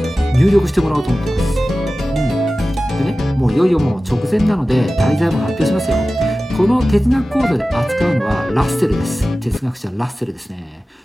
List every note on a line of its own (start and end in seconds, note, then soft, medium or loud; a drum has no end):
0.00 0.16 E2 medium
0.00 0.16 D5 medium
0.17 0.46 D2 medium
0.17 0.28 E3 medium
0.17 0.28 B3 medium
0.17 0.28 D4 medium
0.17 0.28 G#4 medium
0.17 0.34 F#5 medium
0.34 0.74 D5 medium
0.47 0.76 C#2 medium
0.47 0.67 E3 medium
0.47 0.67 B3 medium
0.47 0.67 D4 medium
0.47 0.67 G#4 medium
0.76 1.06 B1 medium
0.76 0.88 E3 medium
0.76 0.89 B3 medium
0.76 0.89 D4 medium
0.76 0.89 G#4 medium
0.95 1.07 F#4 medium
1.07 1.37 A1 medium
1.07 1.27 E3 medium
1.07 1.27 G3 medium
1.07 1.27 C#4 medium
1.07 1.27 E4 medium
1.07 1.26 G4 medium
1.07 1.28 A4 medium
1.26 1.38 A4 medium
1.37 1.66 F1 medium
1.37 1.49 E3 medium
1.37 1.49 G3 medium
1.37 1.49 C#4 medium
1.37 1.49 E4 medium
1.37 1.49 A4 medium
1.37 1.55 B4 medium
1.56 1.68 C5 medium
1.67 1.96 G1 medium
1.67 1.88 E3 medium
1.67 1.88 G3 medium
1.67 1.88 C#4 medium
1.67 1.88 E4 medium
1.67 1.88 A4 medium
1.67 1.86 C#5 medium
1.87 1.99 D5 medium
1.97 2.26 E1 medium
1.97 2.09 E3 medium
1.97 2.09 G3 medium
1.97 2.09 C#4 medium
1.97 2.09 E4 medium
1.97 2.09 A4 medium
1.97 2.15 E5 medium
2.16 2.30 F5 medium
2.27 2.57 A1 medium
2.27 2.48 E3 medium
2.27 2.48 G3 medium
2.27 2.48 C#4 medium
2.27 2.48 E4 medium
2.27 2.49 A4 medium
2.27 2.47 E5 medium
2.47 2.58 F5 medium
2.58 2.87 G1 medium
2.58 2.69 E3 medium
2.58 2.70 G3 medium
2.58 2.70 C#4 medium
2.58 2.70 E4 medium
2.58 2.70 A4 medium
2.58 2.76 G5 medium
2.77 2.89 G#5 medium
2.88 3.17 A1 medium
2.88 3.08 E3 medium
2.88 3.08 G3 medium
2.88 3.08 C#4 medium
2.88 3.09 E4 medium
2.88 3.09 A4 medium
2.88 3.45 G5 medium
3.18 3.47 C#2 medium
3.18 3.29 E3 medium
3.18 3.30 G3 medium
3.18 3.29 C#4 medium
3.18 3.30 E4 medium
3.18 3.30 A4 loud
3.48 3.77 E2 medium
3.48 3.68 E3 medium
3.48 3.68 B3 medium
3.48 3.69 D4 medium
3.48 3.69 G#4 medium
3.77 4.07 F#2 medium
3.77 3.90 E3 medium
3.77 3.90 B3 medium
3.77 3.90 D4 medium
3.77 3.90 G#4 medium
4.08 4.38 G#2 medium
4.08 4.29 E3 medium
4.08 4.29 B3 medium
4.08 4.29 D4 medium
4.08 4.29 G#4 medium
4.38 4.56 E2 medium
4.38 4.50 E3 medium
4.38 4.50 B3 medium
4.38 4.50 D4 medium
4.38 4.50 G#4 loud
4.56 muted upright bass stroke soft
4.68 4.97 A2 medium
4.68 4.89 C#3 medium
4.68 4.89 E3 medium
4.68 4.89 A3 medium
4.68 4.90 C#4 medium
4.68 4.90 A4 medium
4.88 5.00 E5 medium
4.98 5.28 G2 medium
4.98 5.10 C#3 medium
4.98 5.10 E3 medium
4.98 5.11 A3 medium
4.98 5.11 C#4 medium
4.98 5.11 A4 medium
4.98 5.17 G5 medium
5.18 5.31 F5 medium
5.29 5.58 F2 medium
5.29 5.50 C#3 medium
5.29 5.50 E3 medium
5.29 5.50 A3 medium
5.29 5.50 C#4 medium
5.29 5.50 A4 medium
5.29 5.48 E5 medium
5.48 5.60 A4 medium
5.59 5.89 E2 medium
5.59 5.71 C#3 medium
5.59 5.71 E3 medium
5.59 5.71 A3 medium
5.59 5.71 C#4 loud
5.59 5.71 A4 loud
5.59 5.78 C#5 medium
5.79 5.90 E5 medium
5.90 6.19 D2 medium
5.90 6.09 D3 medium
5.90 6.10 A3 medium
5.90 6.10 D4 medium
5.90 6.10 F4 medium
5.90 6.10 A4 medium
5.90 6.08 F5 medium
6.08 6.20 E5 loud
6.20 6.49 A#1 medium
6.20 6.31 D3 medium
6.20 6.31 A3 medium
6.20 6.31 D4 medium
6.20 6.31 F4 medium
6.20 6.31 A4 medium
6.20 6.38 D5 medium
6.39 6.78 D5 medium
6.50 6.79 A1 medium
6.50 6.69 D3 medium
6.50 6.69 A3 medium
6.50 6.70 D4 medium
6.50 6.70 F4 medium
6.50 6.70 A4 medium
6.79 7.09 C#2 medium
6.79 6.91 D3 medium
6.79 6.91 A3 medium
6.79 6.91 D4 medium
6.79 6.92 F4 medium
6.79 6.92 A4 loud
7.09 7.39 D2 medium
7.09 7.30 D3 medium
7.09 7.30 F3 medium
7.09 7.30 C4 medium
7.09 7.31 D4 medium
7.09 7.31 A4 medium
7.30 7.41 D5 medium
7.39 7.57 E2 medium
7.39 7.51 D3 medium
7.39 7.51 F3 medium
7.39 7.51 C4 medium
7.39 7.51 D4 medium
7.39 7.51 A4 medium
7.39 7.51 F5 loud
7.58 7.71 E5 medium
7.58 muted upright bass stroke soft
7.70 7.99 F2 medium
7.70 7.90 D3 medium
7.70 7.90 F3 medium
7.70 7.90 C4 medium
7.70 7.91 D4 medium
7.70 7.91 A4 medium
7.70 7.88 D5 loud
7.89 8.17 C5 loud
7.99 8.29 G2 medium
7.99 8.11 D3 medium
7.99 8.11 F3 medium
7.99 8.12 C4 medium
7.99 8.12 D4 medium
7.99 8.12 A4 medium
8.20 8.51 C#5 medium
8.30 8.47 A2 medium
8.30 8.50 E3 medium
8.30 8.51 G3 medium
8.30 8.51 C#4 medium
8.30 8.51 E4 medium
8.30 8.51 A4 medium
8.48 9.10 A4 medium
8.48 muted upright bass stroke soft
8.60 8.90 B2 loud
8.60 8.72 E3 medium
8.60 8.72 G3 medium
8.60 8.72 C#4 medium
8.60 8.73 E4 medium
8.60 8.73 A4 medium
8.91 9.20 A#2 medium
8.91 9.11 E3 medium
8.91 9.11 G3 medium
8.91 9.12 C#4 medium
8.91 9.12 E4 medium
8.91 9.12 A4 medium
9.20 9.50 A2 medium
9.20 9.32 E3 medium
9.20 9.33 G3 medium
9.20 9.33 C#4 medium
9.20 9.33 E4 loud
9.20 9.33 A4 medium
9.51 9.57 G#2 medium
9.51 9.57 D3 medium
9.51 9.57 G#3 medium
9.51 9.57 B3 medium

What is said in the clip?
入力してもらおうと思ってます。うん。でねもういよいよもう直前なので題材も発表しますよ。この哲学講座で扱うのはラッセルです。哲学者ラッセルですね。